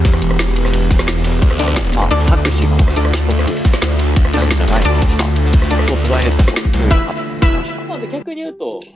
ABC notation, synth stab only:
X:1
M:4/4
L:1/8
Q:1/4=175
K:Ddor
V:1 name="Synth stab"
z8 | z [DAd] z2 [DAd]4- | [DAd] [DAd]4 z3 | z [DAd] z2 [DAd]4- |
[DAd] [DAd]4 z3 | [EBe] z2 [EBe] z4 |]